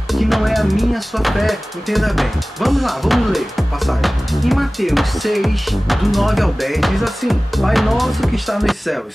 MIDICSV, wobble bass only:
0, 0, Header, 1, 2, 480
1, 0, Start_track
1, 0, Tempo, 465116
1, 815, Time_signature, 4, 2, 24, 8
1, 9017, End_track
2, 0, Start_track
2, 0, Title_t, "Wobble bass"
2, 0, Program_c, 0, 39
2, 97, Note_on_c, 0, 36, 94
2, 548, Note_off_c, 0, 36, 0
2, 577, Note_on_c, 0, 38, 92
2, 782, Note_off_c, 0, 38, 0
2, 818, Note_on_c, 0, 33, 102
2, 937, Note_off_c, 0, 33, 0
2, 1206, Note_on_c, 0, 33, 91
2, 1279, Note_off_c, 0, 33, 0
2, 1298, Note_on_c, 0, 31, 80
2, 1417, Note_off_c, 0, 31, 0
2, 1447, Note_on_c, 0, 40, 90
2, 1520, Note_off_c, 0, 40, 0
2, 2018, Note_on_c, 0, 33, 85
2, 2137, Note_off_c, 0, 33, 0
2, 2165, Note_on_c, 0, 31, 100
2, 2349, Note_off_c, 0, 31, 0
2, 2405, Note_on_c, 0, 38, 93
2, 2479, Note_off_c, 0, 38, 0
2, 2736, Note_on_c, 0, 38, 99
2, 2856, Note_off_c, 0, 38, 0
2, 3124, Note_on_c, 0, 38, 89
2, 3198, Note_off_c, 0, 38, 0
2, 3217, Note_on_c, 0, 36, 82
2, 3336, Note_off_c, 0, 36, 0
2, 3364, Note_on_c, 0, 33, 92
2, 3438, Note_off_c, 0, 33, 0
2, 3935, Note_on_c, 0, 36, 97
2, 4388, Note_off_c, 0, 36, 0
2, 4416, Note_on_c, 0, 38, 91
2, 4621, Note_off_c, 0, 38, 0
2, 4656, Note_on_c, 0, 33, 100
2, 4776, Note_off_c, 0, 33, 0
2, 5044, Note_on_c, 0, 33, 89
2, 5118, Note_off_c, 0, 33, 0
2, 5136, Note_on_c, 0, 31, 82
2, 5256, Note_off_c, 0, 31, 0
2, 5283, Note_on_c, 0, 40, 94
2, 5358, Note_off_c, 0, 40, 0
2, 5857, Note_on_c, 0, 31, 101
2, 6308, Note_off_c, 0, 31, 0
2, 6336, Note_on_c, 0, 33, 90
2, 6542, Note_off_c, 0, 33, 0
2, 6576, Note_on_c, 0, 38, 102
2, 6696, Note_off_c, 0, 38, 0
2, 6963, Note_on_c, 0, 38, 94
2, 7038, Note_off_c, 0, 38, 0
2, 7056, Note_on_c, 0, 36, 77
2, 7176, Note_off_c, 0, 36, 0
2, 7204, Note_on_c, 0, 33, 96
2, 7278, Note_off_c, 0, 33, 0
2, 7776, Note_on_c, 0, 36, 95
2, 8228, Note_off_c, 0, 36, 0
2, 8256, Note_on_c, 0, 38, 90
2, 8461, Note_off_c, 0, 38, 0
2, 8495, Note_on_c, 0, 33, 100
2, 8616, Note_off_c, 0, 33, 0
2, 8885, Note_on_c, 0, 33, 91
2, 8959, Note_off_c, 0, 33, 0
2, 8975, Note_on_c, 0, 31, 80
2, 9017, Note_off_c, 0, 31, 0
2, 9017, End_track
0, 0, End_of_file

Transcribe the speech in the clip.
que não é a minha a sua fé. Entenda bem. Vamos lá, vamos ler a passagem. Em Mateus 6, do 9 ao 10, diz assim: Pai nosso que está nos céus,